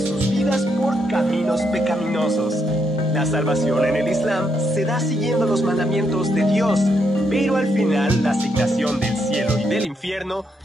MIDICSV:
0, 0, Header, 1, 4, 480
1, 0, Start_track
1, 0, Tempo, 309119
1, 1036, Time_signature, 12, 3, 24, 8
1, 15294, End_track
2, 0, Start_track
2, 0, Title_t, "Marimba"
2, 0, Program_c, 0, 12
2, 0, Note_on_c, 0, 70, 70
2, 309, Note_on_c, 0, 55, 73
2, 556, Note_off_c, 0, 70, 0
2, 559, Note_on_c, 0, 72, 72
2, 793, Note_off_c, 0, 55, 0
2, 1040, Note_on_c, 0, 58, 88
2, 1277, Note_on_c, 0, 79, 60
2, 1280, Note_off_c, 0, 72, 0
2, 1520, Note_off_c, 0, 58, 0
2, 1753, Note_on_c, 0, 58, 83
2, 2000, Note_off_c, 0, 79, 0
2, 2230, Note_on_c, 0, 75, 63
2, 2238, Note_off_c, 0, 58, 0
2, 2477, Note_on_c, 0, 56, 84
2, 2717, Note_off_c, 0, 75, 0
2, 2727, Note_on_c, 0, 72, 72
2, 2961, Note_off_c, 0, 56, 0
2, 3205, Note_on_c, 0, 56, 77
2, 3404, Note_off_c, 0, 72, 0
2, 3423, Note_on_c, 0, 72, 73
2, 3686, Note_off_c, 0, 56, 0
2, 3918, Note_on_c, 0, 51, 85
2, 4144, Note_off_c, 0, 72, 0
2, 4162, Note_on_c, 0, 72, 64
2, 4404, Note_off_c, 0, 51, 0
2, 4633, Note_on_c, 0, 51, 89
2, 4887, Note_off_c, 0, 72, 0
2, 5122, Note_off_c, 0, 51, 0
2, 5129, Note_on_c, 0, 68, 62
2, 5371, Note_on_c, 0, 58, 79
2, 5608, Note_on_c, 0, 74, 73
2, 5610, Note_off_c, 0, 68, 0
2, 5845, Note_on_c, 0, 75, 70
2, 5852, Note_off_c, 0, 58, 0
2, 6089, Note_on_c, 0, 58, 85
2, 6307, Note_off_c, 0, 74, 0
2, 6326, Note_on_c, 0, 74, 71
2, 6569, Note_off_c, 0, 75, 0
2, 6571, Note_off_c, 0, 58, 0
2, 6811, Note_on_c, 0, 51, 86
2, 7050, Note_off_c, 0, 74, 0
2, 7058, Note_on_c, 0, 72, 68
2, 7292, Note_off_c, 0, 51, 0
2, 7539, Note_on_c, 0, 51, 86
2, 7776, Note_off_c, 0, 72, 0
2, 8016, Note_off_c, 0, 51, 0
2, 8018, Note_on_c, 0, 68, 67
2, 8252, Note_on_c, 0, 58, 82
2, 8489, Note_on_c, 0, 67, 66
2, 8699, Note_off_c, 0, 68, 0
2, 8718, Note_on_c, 0, 68, 61
2, 8732, Note_off_c, 0, 58, 0
2, 8975, Note_on_c, 0, 51, 79
2, 9189, Note_off_c, 0, 67, 0
2, 9207, Note_on_c, 0, 67, 67
2, 9445, Note_off_c, 0, 68, 0
2, 9453, Note_off_c, 0, 51, 0
2, 9684, Note_on_c, 0, 55, 78
2, 9915, Note_on_c, 0, 75, 63
2, 9929, Note_off_c, 0, 67, 0
2, 10167, Note_off_c, 0, 55, 0
2, 10385, Note_on_c, 0, 55, 84
2, 10642, Note_off_c, 0, 75, 0
2, 10876, Note_on_c, 0, 72, 60
2, 10877, Note_off_c, 0, 55, 0
2, 11106, Note_on_c, 0, 62, 80
2, 11363, Note_on_c, 0, 70, 68
2, 11574, Note_off_c, 0, 72, 0
2, 11593, Note_on_c, 0, 72, 60
2, 11596, Note_off_c, 0, 62, 0
2, 11841, Note_on_c, 0, 55, 80
2, 12065, Note_off_c, 0, 70, 0
2, 12084, Note_on_c, 0, 70, 70
2, 12318, Note_off_c, 0, 72, 0
2, 12322, Note_off_c, 0, 55, 0
2, 12558, Note_on_c, 0, 58, 89
2, 12803, Note_off_c, 0, 70, 0
2, 12805, Note_on_c, 0, 79, 62
2, 13039, Note_off_c, 0, 58, 0
2, 13272, Note_on_c, 0, 58, 86
2, 13522, Note_off_c, 0, 79, 0
2, 13755, Note_off_c, 0, 58, 0
2, 14013, Note_on_c, 0, 56, 80
2, 14241, Note_on_c, 0, 72, 70
2, 14483, Note_on_c, 0, 74, 68
2, 14484, Note_off_c, 0, 56, 0
2, 14713, Note_on_c, 0, 56, 81
2, 14925, Note_off_c, 0, 72, 0
2, 14944, Note_on_c, 0, 72, 70
2, 15192, Note_off_c, 0, 56, 0
2, 15197, Note_off_c, 0, 74, 0
2, 15294, Note_off_c, 0, 72, 0
2, 15294, End_track
3, 0, Start_track
3, 0, Title_t, "Kalimba"
3, 0, Program_c, 1, 108
3, 0, Note_on_c, 1, 62, 79
3, 0, Note_on_c, 1, 68, 63
3, 75, Note_on_c, 1, 67, 64
3, 312, Note_off_c, 1, 62, 0
3, 320, Note_off_c, 1, 68, 0
3, 564, Note_on_c, 1, 62, 77
3, 787, Note_off_c, 1, 67, 0
3, 805, Note_on_c, 1, 67, 62
3, 1041, Note_off_c, 1, 62, 0
3, 1282, Note_on_c, 1, 58, 82
3, 1523, Note_off_c, 1, 67, 0
3, 1761, Note_off_c, 1, 58, 0
3, 1765, Note_on_c, 1, 72, 68
3, 2009, Note_on_c, 1, 70, 77
3, 2482, Note_on_c, 1, 79, 64
3, 2485, Note_off_c, 1, 72, 0
3, 2725, Note_on_c, 1, 56, 78
3, 2728, Note_off_c, 1, 70, 0
3, 2963, Note_on_c, 1, 70, 67
3, 2964, Note_off_c, 1, 79, 0
3, 3205, Note_off_c, 1, 56, 0
3, 3444, Note_on_c, 1, 63, 86
3, 3684, Note_on_c, 1, 68, 69
3, 3685, Note_off_c, 1, 70, 0
3, 3926, Note_off_c, 1, 63, 0
3, 4155, Note_on_c, 1, 51, 80
3, 4407, Note_off_c, 1, 68, 0
3, 4641, Note_on_c, 1, 65, 66
3, 4642, Note_off_c, 1, 51, 0
3, 4892, Note_on_c, 1, 63, 83
3, 5366, Note_off_c, 1, 65, 0
3, 5383, Note_on_c, 1, 72, 64
3, 5612, Note_off_c, 1, 63, 0
3, 5618, Note_on_c, 1, 58, 78
3, 5835, Note_off_c, 1, 72, 0
3, 5854, Note_on_c, 1, 72, 63
3, 6095, Note_off_c, 1, 58, 0
3, 6330, Note_on_c, 1, 65, 82
3, 6568, Note_on_c, 1, 70, 74
3, 6573, Note_off_c, 1, 72, 0
3, 6811, Note_off_c, 1, 65, 0
3, 7048, Note_on_c, 1, 51, 86
3, 7291, Note_off_c, 1, 70, 0
3, 7531, Note_off_c, 1, 51, 0
3, 7545, Note_on_c, 1, 65, 64
3, 7777, Note_on_c, 1, 63, 81
3, 8259, Note_off_c, 1, 65, 0
3, 8260, Note_on_c, 1, 72, 64
3, 8496, Note_off_c, 1, 63, 0
3, 8500, Note_on_c, 1, 58, 81
3, 8744, Note_on_c, 1, 65, 67
3, 8976, Note_off_c, 1, 58, 0
3, 8976, Note_off_c, 1, 72, 0
3, 9213, Note_on_c, 1, 58, 82
3, 9456, Note_on_c, 1, 63, 68
3, 9458, Note_off_c, 1, 65, 0
3, 9692, Note_off_c, 1, 58, 0
3, 9923, Note_on_c, 1, 55, 83
3, 10173, Note_off_c, 1, 63, 0
3, 10398, Note_on_c, 1, 56, 62
3, 10407, Note_off_c, 1, 55, 0
3, 10656, Note_on_c, 1, 67, 77
3, 11123, Note_off_c, 1, 56, 0
3, 11130, Note_on_c, 1, 63, 68
3, 11132, Note_off_c, 1, 67, 0
3, 11380, Note_on_c, 1, 62, 72
3, 11624, Note_on_c, 1, 56, 68
3, 11848, Note_off_c, 1, 63, 0
3, 11853, Note_off_c, 1, 62, 0
3, 12092, Note_on_c, 1, 62, 80
3, 12333, Note_on_c, 1, 67, 66
3, 12334, Note_off_c, 1, 56, 0
3, 12568, Note_off_c, 1, 62, 0
3, 12814, Note_on_c, 1, 58, 85
3, 13047, Note_off_c, 1, 67, 0
3, 13287, Note_off_c, 1, 58, 0
3, 13290, Note_on_c, 1, 72, 60
3, 13527, Note_on_c, 1, 70, 76
3, 14002, Note_off_c, 1, 70, 0
3, 14003, Note_off_c, 1, 72, 0
3, 14008, Note_on_c, 1, 79, 68
3, 14253, Note_on_c, 1, 56, 78
3, 14482, Note_off_c, 1, 79, 0
3, 14488, Note_on_c, 1, 70, 68
3, 14724, Note_off_c, 1, 56, 0
3, 14970, Note_on_c, 1, 63, 81
3, 15199, Note_off_c, 1, 70, 0
3, 15208, Note_on_c, 1, 68, 63
3, 15294, Note_off_c, 1, 63, 0
3, 15294, Note_off_c, 1, 68, 0
3, 15294, End_track
4, 0, Start_track
4, 0, Title_t, "Shekere"
4, 81, Note_on_c, 9, 82, 62
4, 236, Note_off_c, 9, 82, 0
4, 318, Note_on_c, 9, 82, 83
4, 473, Note_off_c, 9, 82, 0
4, 801, Note_on_c, 9, 82, 62
4, 956, Note_off_c, 9, 82, 0
4, 12571, Note_on_c, 9, 82, 78
4, 12726, Note_off_c, 9, 82, 0
4, 13042, Note_on_c, 9, 82, 61
4, 13197, Note_off_c, 9, 82, 0
4, 13293, Note_on_c, 9, 82, 74
4, 13448, Note_off_c, 9, 82, 0
4, 13767, Note_on_c, 9, 82, 55
4, 13922, Note_off_c, 9, 82, 0
4, 14006, Note_on_c, 9, 82, 70
4, 14161, Note_off_c, 9, 82, 0
4, 14490, Note_on_c, 9, 82, 57
4, 14645, Note_off_c, 9, 82, 0
4, 14729, Note_on_c, 9, 82, 75
4, 14884, Note_off_c, 9, 82, 0
4, 15220, Note_on_c, 9, 82, 57
4, 15294, Note_off_c, 9, 82, 0
4, 15294, End_track
0, 0, End_of_file